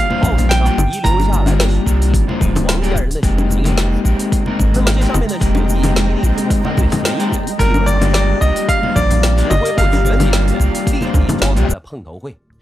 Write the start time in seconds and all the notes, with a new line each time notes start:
Already playing: F5
0.09 G3 A#3 D4 F4 C5, high conga
0.23 A#1, kick, low conga, shaker
0.38 open hi-hat, low conga, shaker
0.49 G5, snare, open hi-hat, shaker
0.64 G3 A#3 D4 F4 G4, open hi-hat, shaker
0.78 G1, low conga, shaker
0.93 open hi-hat, shaker
1.04 G1 G3 A#3 D4 F4 G4 A#5, kick, open hi-hat, shaker
1.20 high bongo, shaker
1.33 high conga, shaker
1.46 G3 A#3 D4 F4 G4, open hi-hat, high bongo, low conga, shaker
1.60 snare, open hi-hat, shaker
1.85 C2 G3 A#3 D4 F4 G4, kick, shaker
2.02 open hi-hat, shaker
2.14 G1, kick, open hi-hat, shaker
2.27 G3 A#3 D4 F4 C5, high conga
2.41 D1, kick, low conga, shaker
2.55 open hi-hat, low conga, shaker
2.69 snare, open hi-hat, shaker
2.82 G3 A#3 D4 F4 G4, open hi-hat, shaker
2.96 kick, shaker
3.11 open hi-hat, shaker
3.23 F1 G#3 A#3 C4 D#4 G4 D#5 G5 A#5, kick, open hi-hat, shaker
3.38 high bongo, shaker
3.50 high conga, shaker
3.64 G#3 A#3 C4 D#4 G4, open hi-hat, high bongo, low conga, shaker
3.78 snare, open hi-hat, shaker
4.04 A#1 G#3 A#3 C4 D#4 G4, kick, shaker
4.19 open hi-hat, shaker
4.32 kick, open hi-hat, shaker
4.46 G#3 A#3 C4 D#4 A#4, high conga
4.59 G#1, kick, low conga, shaker
4.74 open hi-hat, low conga, shaker
4.87 snare, open hi-hat, shaker
5.00 G#3 A#3 C4 D#4 G4, open hi-hat, shaker
5.14 F1, low conga, shaker
5.29 open hi-hat, shaker
5.40 F1 G#3 A#3 C4 D#4 G4, kick, open hi-hat, shaker
5.55 high bongo, shaker
5.68 high conga, shaker
5.82 G#3 A#3 C4 D#4 G4, open hi-hat, high bongo, low conga, shaker
5.96 snare, open hi-hat, shaker
6.22 A#1 G#3 A#3 C4 D#4 G4, kick, shaker
6.38 open hi-hat, shaker
6.50 kick, open hi-hat, shaker
6.64 G#3 A#3 C4 D#4 A#4, high conga
6.77 C2, kick, low conga, shaker
6.92 open hi-hat, low conga, shaker
7.05 snare, open hi-hat, shaker
7.18 G#3 A#3 C4 D#4 G4, open hi-hat, shaker
7.32 kick, shaker
7.47 open hi-hat, shaker
7.58 G1 G3 A#3 D4 F4 G4 A#4 D5 F5, kick, open hi-hat, shaker
7.74 high bongo, shaker
7.86 D5, high conga, shaker
8.00 G3 A#3 D4 F4 G4, open hi-hat, high bongo, low conga, shaker
8.14 D5, snare, open hi-hat, shaker
8.40 C2 G3 A#3 D4 F4 G4 D#5, kick, shaker
8.56 open hi-hat, shaker
8.69 F5, kick, open hi-hat, shaker
8.82 G3 A#3 D4 F4 C5, high conga
8.96 A#1 D5, kick, low conga, shaker
9.11 open hi-hat, low conga, shaker
9.23 snare, open hi-hat, shaker
9.36 G3 A#3 D4 F4 G4, open hi-hat, shaker
9.50 G1 D#5, low conga, shaker
9.65 open hi-hat, shaker
9.77 G1 G3 A#3 D4 F4 G4 F5, kick, open hi-hat, shaker
9.93 high bongo, shaker
10.05 high conga, shaker
10.19 G3 A#3 D4 F4 G4, open hi-hat, high bongo, low conga, shaker
10.33 snare, open hi-hat, shaker
10.48 open hi-hat, shaker
10.59 C2 G3 A#3 D4 F4 G4, kick, high conga, shaker
10.75 open hi-hat, shaker
10.87 kick, open hi-hat, shaker
11.01 G3 A#3 D4 F4 C5, high conga, shaker
11.14 D2, kick, low conga, shaker
11.29 open hi-hat, low conga, shaker
11.41 G1, snare, open hi-hat, shaker
11.55 C2 G3 A#3 D4 F4 G4, open hi-hat, shaker
11.69 F1, kick, shaker